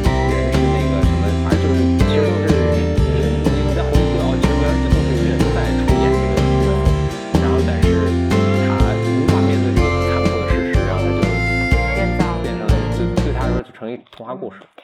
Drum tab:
CC |--------|--------|--------|--------|
RD |xxxxxxxx|xxxxxxxx|xxxxxxxx|xxxxxxxx|
HH |--------|--------|--------|--------|
SD |--o---o-|--o---o-|--o---o-|--o---o-|
BD |o---o---|o---o---|o---o---|o---o---|

CC |--------|x-------|--------|
RD |xxxxxxxx|--------|--------|
HH |--------|-xxxxxx-|xxxxxxx-|
SD |--o---o-|--o---o-|--o---o-|
BD |o---o---|o--oo---|o---o---|